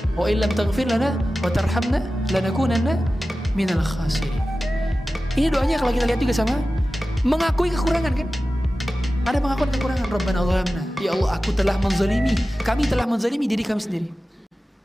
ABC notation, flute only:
X:1
M:4/4
L:1/16
Q:"Swing 16ths" 1/4=129
K:Ador
V:1 name="Flute"
z16 | z16 | z4 z g g e2 z6 z | a2 z g g z8 z3 |
z16 | z16 | z4 z g g e2 z6 z |]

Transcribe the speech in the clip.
wa illam taghfir lana wa tarhamna lanakunanna minal khasirin. Ini doanya kalau kita lihat juga sama mengakui kekurangan kan? Ada pengakuan kekurangan. Rabbana zalamna. Ya Allah, aku telah menzalimi. Kami telah menzalimi diri kami sendiri.